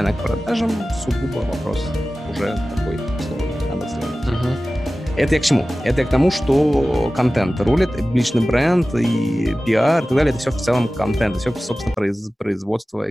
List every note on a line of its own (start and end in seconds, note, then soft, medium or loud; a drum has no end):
0.00 0.27 F2 medium
0.00 1.54 D#3 medium
0.00 0.52 D#4 medium
0.06 0.15 F2 medium
0.06 0.35 F3 medium
0.06 0.18 A#3 medium
0.06 0.35 A#3 medium
0.06 0.35 C4 medium
0.06 0.34 D#4 medium
0.06 0.18 A#4 medium
0.06 kick medium
0.06 ride medium
0.17 0.35 F2 medium
0.17 0.70 C4 soft
0.17 0.29 D5 medium
0.17 snare soft
0.27 0.89 F2 medium
0.27 0.39 A#4 medium
0.27 kick medium
0.27 ride medium
0.40 0.49 D5 medium
0.48 0.76 F3 medium
0.48 0.76 A#3 medium
0.48 0.76 C4 medium
0.48 0.76 D#4 loud
0.48 0.70 F5 medium
0.48 ride medium
0.52 1.35 D#4 medium
0.59 0.77 F2 medium
0.69 0.81 A#3 medium
0.69 0.80 D#5 medium
0.69 snare loud
0.69 ride medium
0.80 0.91 C4 soft
0.80 1.02 F5 medium
0.90 1.09 F2 medium
0.90 1.12 F3 medium
0.90 1.11 A#3 medium
0.90 1.11 C4 medium
0.90 1.11 D#4 medium
0.90 kick medium
0.90 ride medium
1.02 1.12 D#5 medium
1.11 1.28 D#2 medium
1.11 2.78 D#2 medium
1.11 1.32 F4 medium
1.11 kick loud
1.11 ride medium
1.31 1.59 D#3 medium
1.31 1.59 G3 medium
1.31 1.59 A#3 medium
1.31 1.59 D#4 medium
1.31 1.74 G4 soft
1.31 1.54 D5 medium
1.31 ride medium
1.42 kick medium
1.53 1.61 D#2 medium
1.53 3.19 D#3 medium
1.53 1.94 D4 medium
1.53 1.74 C5 medium
1.53 snare medium
1.53 ride medium
1.63 1.71 G2 medium
1.73 1.82 A#1 medium
1.73 2.01 D#3 medium
1.73 2.01 G3 medium
1.73 2.01 A#3 medium
1.73 2.00 D#4 medium
1.73 2.38 F4 medium
1.73 1.85 A#4 medium
1.73 kick medium
1.73 ride medium
1.84 2.01 D#2 medium
1.84 1.95 D5 medium
1.94 2.57 D4 medium
1.94 2.05 A#4 medium
1.94 kick medium
1.94 ride medium
2.06 2.16 D5 medium
2.15 2.78 A#2 medium
2.15 2.43 D#3 medium
2.15 2.43 G3 medium
2.15 2.43 A#3 medium
2.15 2.42 D#4 medium
2.15 2.36 F5 medium
2.15 ride medium
2.25 2.42 D#2 medium
2.36 2.76 G4 medium
2.36 2.47 D#5 medium
2.36 snare medium
2.36 ride medium
2.47 2.67 F5 medium
2.47 snare soft
2.57 2.85 D#3 medium
2.57 2.85 G3 medium
2.57 2.85 A#3 medium
2.57 2.76 D4 medium
2.57 2.85 D#4 medium
2.57 kick medium
2.57 ride medium
2.67 2.78 D#5 medium
2.67 snare soft
2.77 2.94 D#2 medium
2.77 4.24 D#2 medium
2.77 2.98 F4 medium
2.77 kick loud
2.77 ride medium
2.98 3.26 D#3 medium
2.98 3.26 G3 medium
2.98 3.26 A#3 medium
2.98 3.26 D#4 medium
2.98 3.41 G4 medium
2.98 3.19 D5 medium
2.98 ride medium
3.08 kick medium
3.19 3.28 D#2 medium
3.19 4.66 D#3 medium
3.19 3.62 D4 medium
3.19 3.39 C5 medium
3.19 snare loud
3.19 ride medium
3.28 3.38 G2 medium
3.39 3.48 A#1 medium
3.39 3.68 D#3 medium
3.39 3.68 G3 medium
3.39 3.68 A#3 medium
3.39 3.67 D#4 medium
3.39 3.51 D#4 soft
3.39 3.50 A#4 medium
3.39 kick medium
3.39 ride medium
3.49 3.67 D#2 medium
3.49 4.03 F4 medium
3.49 3.60 D5 medium
3.49 snare soft
3.60 4.22 D4 medium
3.60 3.72 A#4 medium
3.60 kick medium
3.60 ride medium
3.71 3.81 D5 medium
3.81 4.24 A#2 medium
3.81 4.10 D#3 medium
3.81 4.10 G3 medium
3.81 4.09 A#3 medium
3.81 4.09 D#4 medium
3.81 4.02 F5 medium
3.81 ride medium
3.92 4.09 D#2 medium
4.01 4.22 G4 medium
4.01 4.13 D#5 medium
4.01 snare loud
4.01 ride medium
4.13 4.34 F5 medium
4.13 snare soft
4.22 4.74 F2 medium
4.22 5.26 F2 medium
4.22 4.52 F3 medium
4.22 4.51 A#3 medium
4.22 4.51 C4 medium
4.22 4.51 D#4 medium
4.22 kick medium
4.22 ride medium
4.34 4.44 D#5 medium
4.43 4.88 D#4 medium
4.43 4.65 F4 medium
4.43 ride medium
4.55 snare soft
4.64 6.11 D#3 medium
4.64 4.93 F3 medium
4.64 4.93 A#3 medium
4.64 4.93 C4 medium
4.64 5.06 C4 medium
4.64 4.92 D#4 medium
4.64 4.87 D5 medium
4.64 ride medium
4.75 kick medium
4.86 4.95 F2 medium
4.86 5.48 D#4 medium
4.86 5.07 C5 medium
4.86 snare loud
4.86 ride medium
4.97 5.06 D#3 medium
5.07 5.15 F2 medium
5.07 5.35 F3 medium
5.07 5.35 A#3 medium
5.07 5.70 C4 medium
5.07 5.35 C4 medium
5.07 5.34 D#4 medium
5.07 5.17 A#4 medium
5.07 kick medium
5.07 ride medium
5.17 5.35 F2 medium
5.17 5.28 D5 medium
5.27 5.88 F2 medium
5.27 5.39 A#4 medium
5.27 kick medium
5.27 ride medium
5.39 5.49 D5 medium
5.48 5.77 F3 medium
5.48 5.77 A#3 medium
5.48 5.76 C4 medium
5.48 6.14 D#4 medium
5.48 5.76 D#4 medium
5.48 5.70 F5 medium
5.48 ride medium
5.60 5.77 F2 medium
5.69 5.89 C4 medium
5.69 5.80 D#5 medium
5.69 snare loud
5.69 ride medium
5.80 6.01 F5 medium
5.90 6.09 F2 medium
5.90 6.12 F3 medium
5.90 6.12 A#3 medium
5.90 6.12 C4 medium
5.90 6.12 D#4 medium
5.90 kick medium
5.90 ride medium
6.02 6.12 D#5 medium
6.11 6.28 D#2 medium
6.11 7.79 D#2 medium
6.11 6.53 D#3 medium
6.11 7.77 A#3 medium
6.11 6.54 D4 medium
6.11 6.33 G4 medium
6.11 6.31 G4 medium
6.11 kick loud
6.11 ride medium
6.32 6.60 D#3 medium
6.32 6.60 G3 medium
6.32 6.60 A#3 medium
6.32 6.59 D#4 medium
6.32 6.73 G4 medium
6.32 6.54 D5 medium
6.32 ride medium
6.42 kick medium
6.42 snare soft
6.52 6.62 D#2 medium
6.52 7.77 D#3 medium
6.52 6.93 D4 medium
6.52 6.73 C5 medium
6.52 snare medium
6.52 ride medium
6.65 6.73 G2 medium
6.73 6.82 A#1 medium
6.73 7.02 D#3 medium
6.73 7.02 G3 medium
6.73 7.02 A#3 medium
6.73 7.01 D#4 medium
6.73 7.36 G4 medium
6.73 6.84 A#4 medium
6.73 kick medium
6.73 ride medium
6.84 7.02 D#2 medium
6.84 6.95 D5 medium
6.94 7.57 D4 medium
6.94 7.05 A#4 medium
6.94 kick medium
6.94 snare medium
7.06 7.17 D5 medium
7.14 7.76 A#2 medium
7.14 7.44 D#3 medium
7.14 7.43 G3 medium
7.14 7.43 A#3 medium
7.14 7.43 D#4 medium
7.14 7.37 F5 medium
7.14 snare medium
7.25 7.34 D#2 medium
7.25 mid tom medium
7.36 7.55 D2 medium
7.36 7.77 G4 medium
7.36 7.47 D#5 medium
7.36 mid tom medium
7.47 7.68 F5 medium
7.57 7.76 C2 medium
7.57 7.79 D#3 medium
7.57 7.79 G3 medium
7.57 7.79 A#3 medium
7.57 7.77 D4 medium
7.57 7.79 D#4 medium
7.57 floor tom medium
7.67 7.77 D#5 medium
7.67 kick medium
7.76 7.95 C2 medium
7.76 8.41 C3 medium
7.76 8.40 D#3 medium
7.76 9.44 A#3 medium
7.76 7.99 D#4 medium
7.76 8.21 G4 medium
7.76 7.89 D#5 medium
7.76 kick loud
7.76 closed hi-hat medium
7.89 8.11 C5 medium
7.98 8.63 D#4 medium
7.98 kick medium
7.98 closed hi-hat medium
8.11 8.31 A#4 medium
8.19 9.90 G4 medium
8.19 snare medium
8.19 closed hi-hat medium
8.32 8.42 C5 medium
8.40 8.50 G2 medium
8.40 10.09 D#3 medium
8.40 8.53 G4 medium
8.40 closed hi-hat medium
8.51 8.63 A#4 medium
8.51 kick medium
8.61 8.80 C3 medium
8.61 9.70 D#4 medium
8.61 8.84 C5 medium
8.61 closed hi-hat medium
8.82 8.92 G2 medium
8.82 9.44 G2 medium
8.82 9.04 D5 medium
8.82 kick medium
8.82 closed hi-hat soft
9.04 9.13 C3 medium
9.04 9.15 C5 medium
9.04 snare loud
9.04 closed hi-hat medium
9.15 9.37 A#4 medium
9.25 9.48 G2 medium
9.25 snare soft
9.25 closed hi-hat medium
9.37 9.47 G4 medium
9.46 9.64 C2 medium
9.46 10.10 C3 medium
9.46 9.58 D#5 medium
9.46 kick loud
9.46 closed hi-hat medium
9.59 9.79 C5 medium
9.67 10.31 D#4 soft
9.67 closed hi-hat medium
9.79 10.00 A#4 medium
9.88 11.17 G4 medium
9.88 snare medium
9.88 closed hi-hat medium
10.01 10.11 C5 medium
10.09 10.19 G2 medium
10.09 11.15 D#3 medium
10.09 10.23 G4 medium
10.09 closed hi-hat medium
10.20 10.33 A#4 medium
10.20 kick medium
10.31 10.49 C3 medium
10.31 11.17 D#4 medium
10.31 10.54 C5 medium
10.31 closed hi-hat medium
10.52 10.60 G2 medium
10.52 11.12 G2 medium
10.52 10.74 D5 medium
10.52 kick medium
10.52 closed hi-hat soft
10.73 10.82 C3 medium
10.73 10.86 C5 medium
10.73 snare medium
10.73 closed hi-hat medium
10.86 11.05 A#4 medium
10.94 11.16 C2 medium
10.94 closed hi-hat medium
11.04 11.16 G4 medium
11.04 snare soft
11.14 11.32 F2 medium
11.14 11.94 F2 medium
11.14 11.79 F3 medium
11.14 11.94 G#3 medium
11.14 11.38 D#4 medium
11.14 11.27 D#5 medium
11.14 kick loud
11.14 closed hi-hat medium
11.18 11.59 G4 medium
11.28 11.49 C5 medium
11.35 11.94 D#4 medium
11.35 kick medium
11.35 closed hi-hat medium
11.46 11.69 A#4 medium
11.46 snare soft
11.55 snare loud
11.55 closed hi-hat medium
11.59 11.94 G#4 medium
11.69 11.79 C5 medium
11.76 11.87 C2 medium
11.76 11.94 F3 medium
11.76 11.89 G4 medium
11.76 closed hi-hat medium
11.87 11.94 A#4 medium
11.87 kick medium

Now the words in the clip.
она к продажам, сугубо вопрос уже такой сложный. Надо отслеживать. Uh-huh. Это я к чему? Это я к тому, что контент рулит, личный бренд и пиар и так далее. Это все в целом контент. Это все, собственно, производство